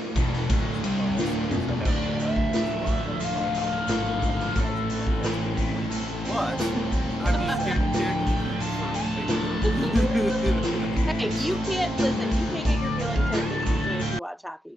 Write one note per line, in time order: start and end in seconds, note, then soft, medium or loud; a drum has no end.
0.00 1.81 A3 medium
0.00 1.80 D4 medium
0.00 1.80 D5 medium
0.00 1.80 F5 medium
0.15 0.47 E1 medium
0.15 0.48 E2 medium
0.15 0.49 B2 medium
0.15 0.49 E3 medium
0.15 kick medium
0.15 ride medium
0.15 shaker medium
0.34 snare soft
0.49 0.81 D1 medium
0.49 0.82 D2 medium
0.49 0.83 A2 loud
0.49 0.83 D3 medium
0.49 kick loud
0.49 ride medium
0.49 shaker loud
0.83 1.15 C2 medium
0.83 1.16 C3 medium
0.83 1.17 G3 medium
0.83 1.17 C4 medium
0.83 ride medium
0.83 shaker medium
1.17 1.49 D1 medium
1.17 1.50 D2 medium
1.17 1.51 A2 medium
1.17 1.51 D3 medium
1.17 snare medium
1.17 shaker medium
1.51 1.82 E1 medium
1.51 1.84 E2 medium
1.51 1.84 B2 medium
1.51 1.85 E3 medium
1.51 mid tom medium
1.51 shaker medium
1.69 floor tom medium
1.85 2.46 D1 medium
1.85 3.54 D2 medium
1.85 4.54 F3 medium
1.85 14.19 A3 medium
1.85 4.54 D4 medium
1.85 14.19 A4 medium
1.85 2.18 D5 loud
1.85 kick loud
1.85 crash medium
1.85 shaker medium
2.03 shaker soft
2.19 3.87 A2 medium
2.19 3.26 E5 loud
2.19 closed hi-hat medium
2.19 shaker medium
2.36 kick medium
2.52 3.14 D1 medium
2.52 3.53 D3 medium
2.52 snare loud
2.52 closed hi-hat medium
2.52 shaker medium
2.70 shaker soft
2.86 5.23 A3 medium
2.86 kick medium
2.86 closed hi-hat medium
2.86 shaker medium
3.20 3.81 D1 medium
3.20 4.55 F4 medium
3.20 closed hi-hat medium
3.20 shaker medium
3.24 3.56 F5 medium
3.37 shaker soft
3.54 4.20 D3 medium
3.54 closed hi-hat medium
3.54 shaker medium
3.59 4.61 F5 loud
3.72 shaker soft
3.88 4.48 G#1 medium
3.88 4.54 A2 medium
3.88 snare loud
3.88 closed hi-hat medium
3.88 shaker loud
4.05 shaker soft
4.21 4.55 D3 medium
4.21 kick medium
4.21 closed hi-hat medium
4.21 shaker medium
4.40 snare soft
4.40 shaker soft
4.54 5.16 A1 medium
4.54 6.24 A2 medium
4.54 7.22 E3 medium
4.54 7.22 C4 medium
4.54 kick loud
4.54 closed hi-hat medium
4.54 shaker medium
4.59 5.25 A4 medium
4.89 6.58 E3 medium
4.89 closed hi-hat medium
4.89 shaker medium
5.07 kick medium
5.23 5.84 A1 medium
5.23 6.23 C4 medium
5.23 snare loud
5.23 closed hi-hat medium
5.23 shaker medium
5.41 shaker soft
5.56 7.25 E4 medium
5.56 kick medium
5.56 closed hi-hat medium
5.56 shaker medium
5.89 6.51 A1 medium
5.89 8.59 A4 medium
5.89 closed hi-hat medium
5.89 shaker medium
6.08 shaker soft
6.24 6.90 C4 medium
6.24 closed hi-hat medium
6.24 shaker medium
6.41 shaker soft
6.57 7.18 D#1 loud
6.57 7.92 A3 medium
6.57 snare loud
6.57 closed hi-hat loud
6.57 shaker medium
6.75 shaker soft
6.91 7.25 C4 medium
6.91 kick medium
6.91 closed hi-hat medium
6.91 shaker medium
7.10 shaker soft
7.24 7.86 D1 medium
7.24 8.94 D2 medium
7.24 9.92 F3 medium
7.24 9.93 D4 medium
7.24 7.60 F5 medium
7.24 kick loud
7.24 closed hi-hat medium
7.24 shaker medium
7.43 shaker soft
7.57 9.26 A2 medium
7.57 8.63 G5 loud
7.57 closed hi-hat medium
7.57 shaker medium
7.76 kick medium
7.92 8.53 D1 loud
7.92 8.92 D3 medium
7.92 snare medium
7.92 closed hi-hat medium
7.92 shaker medium
8.11 shaker soft
8.26 10.61 A3 medium
8.26 kick medium
8.26 closed hi-hat medium
8.26 shaker medium
8.58 9.20 D1 medium
8.58 9.95 F4 medium
8.58 8.95 A5 loud
8.58 closed hi-hat medium
8.58 shaker loud
8.79 shaker soft
8.94 9.60 D3 medium
8.94 9.92 A5 loud
8.94 closed hi-hat medium
8.94 shaker medium
9.12 shaker soft
9.27 9.87 D1 medium
9.27 9.93 A2 medium
9.27 snare loud
9.27 closed hi-hat medium
9.27 shaker medium
9.46 shaker soft
9.61 9.95 D3 medium
9.61 kick medium
9.61 closed hi-hat medium
9.61 shaker medium
9.80 shaker soft
9.94 10.56 A1 medium
9.94 11.63 A2 medium
9.94 12.63 E3 medium
9.94 12.62 C4 medium
9.94 10.60 C5 medium
9.94 kick loud
9.94 closed hi-hat medium
9.94 shaker medium
10.13 shaker soft
10.28 11.97 E3 medium
10.28 closed hi-hat medium
10.28 shaker medium
10.46 kick medium
10.46 snare soft
10.46 shaker soft
10.62 11.23 A1 loud
10.62 11.62 C4 medium
10.62 snare loud
10.62 closed hi-hat medium
10.62 shaker medium
10.81 shaker soft
10.96 12.65 E4 medium
10.96 kick medium
10.96 closed hi-hat medium
10.96 shaker medium
11.14 shaker soft
11.29 11.91 A1 medium
11.29 13.99 A4 medium
11.29 closed hi-hat medium
11.29 shaker medium
11.48 shaker soft
11.63 12.29 C4 medium
11.63 closed hi-hat medium
11.63 shaker medium
11.82 shaker soft
11.96 12.12 E1 medium
11.96 13.31 A3 medium
11.96 snare loud
11.96 closed hi-hat medium
11.96 shaker medium
12.13 12.29 G2 medium
12.13 shaker soft
12.30 12.47 E2 medium
12.30 12.65 C4 medium
12.30 kick medium
12.30 closed hi-hat medium
12.30 shaker medium
12.48 12.63 D2 medium
12.48 shaker soft
12.64 13.26 D1 medium
12.64 14.19 D2 medium
12.64 14.19 F3 medium
12.64 14.19 D4 medium
12.64 13.02 D5 medium
12.64 kick loud
12.64 closed hi-hat medium
12.64 shaker medium
12.83 shaker soft
12.98 14.19 A2 medium
12.98 13.35 F5 loud
12.98 closed hi-hat medium
12.98 shaker medium
13.16 kick medium
13.32 13.93 D1 medium
13.32 14.19 D3 medium
13.32 13.67 A5 loud
13.32 snare loud
13.32 closed hi-hat medium
13.32 shaker medium
13.49 shaker soft
13.65 14.19 A3 medium
13.65 13.99 A5 loud
13.65 kick medium
13.65 closed hi-hat medium
13.65 shaker medium
13.99 14.19 D1 medium
13.99 14.19 F4 medium
13.99 14.17 G5 medium
13.99 closed hi-hat medium
13.99 shaker medium